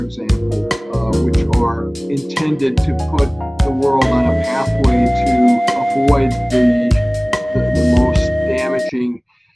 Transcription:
0.00 0.12 A#1 medium
0.00 1.07 G#3 medium
0.00 1.08 C#4 medium
0.00 1.08 D#4 medium
0.00 0.26 F#4 medium
0.00 0.27 B4 medium
0.29 0.62 G#1 medium
0.29 0.51 F4 soft
0.29 0.51 A#4 medium
0.29 kick medium
0.29 closed hi-hat medium
0.51 0.91 A#4 medium
0.51 0.91 D#5 medium
0.51 closed hi-hat soft
0.71 muted fingered electric bass stroke soft
0.71 cross-stick medium
0.71 closed hi-hat medium
0.93 1.09 B1 medium
0.93 1.33 G#4 soft
0.93 1.32 C#5 medium
0.93 closed hi-hat soft
1.09 1.95 D#2 medium
1.09 3.96 F#3 medium
1.09 3.97 C#4 medium
1.09 3.97 D#4 medium
1.09 3.98 F4 medium
1.13 2.75 A#4 medium
1.13 closed hi-hat medium
1.33 kick medium
1.33 closed hi-hat medium
1.53 kick medium
1.53 closed hi-hat medium
1.95 closed hi-hat medium
2.17 closed hi-hat soft
2.36 cross-stick medium
2.36 closed hi-hat medium
2.59 closed hi-hat soft
2.77 3.60 D#2 medium
2.77 2.99 C#5 soft
2.77 2.99 F#5 medium
2.77 kick medium
2.77 closed hi-hat medium
2.99 3.40 D#5 medium
2.99 3.39 G#5 medium
2.99 closed hi-hat soft
3.18 kick medium
3.18 closed hi-hat medium
3.41 3.59 F5 medium
3.41 3.59 A#5 medium
3.59 3.93 C#2 medium
3.59 3.80 C#5 medium
3.59 3.81 F#5 medium
3.59 kick medium
3.59 closed hi-hat medium
3.82 4.22 G#4 soft
3.82 4.21 C#5 medium
3.82 closed hi-hat soft
3.99 4.20 C2 medium
3.99 4.83 G3 medium
3.99 4.84 C4 soft
3.99 4.84 D4 medium
3.99 4.84 E4 soft
3.99 4.85 A4 medium
3.99 cross-stick medium
3.99 closed hi-hat medium
4.04 4.81 E5 medium
4.25 4.40 E2 medium
4.44 open hi-hat medium
4.66 4.81 A1 medium
4.66 closed hi-hat soft
4.82 5.35 B1 medium
4.82 7.69 G#3 medium
4.82 7.70 C#4 medium
4.82 7.70 D#4 medium
4.82 7.71 F#4 medium
4.82 6.53 F5 loud
4.82 kick medium
4.82 closed hi-hat medium
4.87 7.71 B4 medium
5.06 closed hi-hat soft
5.27 closed hi-hat medium
5.48 closed hi-hat soft
5.67 cross-stick loud
5.67 closed hi-hat medium
5.90 closed hi-hat soft
6.08 6.74 A#1 medium
6.08 kick medium
6.08 closed hi-hat medium
6.31 cross-stick soft
6.31 closed hi-hat soft
6.50 6.92 D#5 medium
6.50 closed hi-hat medium
6.91 7.24 G#1 medium
6.91 8.89 D#5 medium
6.91 kick medium
6.91 closed hi-hat medium
7.14 closed hi-hat soft
7.33 muted fingered electric bass stroke soft
7.33 cross-stick loud
7.33 closed hi-hat medium
7.55 7.70 B1 medium
7.72 8.57 D#2 medium
7.72 8.89 F#3 medium
7.72 8.89 C#4 medium
7.72 8.89 D#4 medium
7.72 8.89 F4 medium
7.72 open hi-hat medium
7.77 8.89 A#4 medium
7.97 kick medium
7.97 closed hi-hat soft
8.15 kick medium
8.15 closed hi-hat medium
8.58 closed hi-hat medium
8.79 closed hi-hat soft

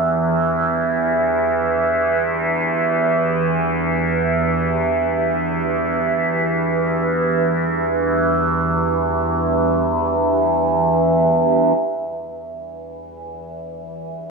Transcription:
0.00 11.77 E2 medium
0.00 11.77 E3 medium
0.00 14.30 E3 medium
0.00 14.30 D4 medium
0.00 14.30 G4 medium
0.00 14.30 B4 medium
11.78 14.30 E2 medium
11.78 14.30 E3 medium

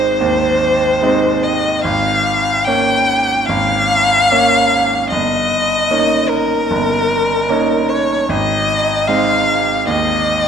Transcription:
0.00 1.84 G#1 medium
0.00 0.15 G#3 soft
0.00 0.15 C4 soft
0.00 0.16 D#4 medium
0.00 1.45 C5 medium
0.21 0.99 D#2 medium
1.02 1.80 G#3 soft
1.02 1.81 C4 soft
1.02 1.81 D#4 medium
1.44 1.84 D#5 medium
1.84 2.63 G#1 medium
1.84 2.66 F5 loud
2.64 3.44 A#3 soft
2.64 3.44 C#4 soft
2.64 3.47 G5 medium
3.45 4.28 G#1 medium
3.45 5.09 F5 loud
4.31 5.07 A#3 soft
4.31 5.07 C#4 soft
5.10 5.88 G1 medium
5.10 6.30 D#5 loud
5.90 6.66 A#3 soft
5.90 6.67 C#4 soft
5.90 6.67 D#4 soft
6.29 7.91 A#4 medium
6.71 7.47 G1 medium
7.49 8.24 A#3 soft
7.49 8.24 C#4 soft
7.49 8.25 D#4 soft
7.89 8.31 C#5 medium
8.29 9.05 G#1 medium
8.29 9.09 D#5 medium
9.08 9.82 G#3 soft
9.08 9.83 C4 soft
9.08 9.83 D#4 soft
9.08 9.86 F5 medium
9.87 10.48 D#2 medium
9.87 10.48 D#5 loud

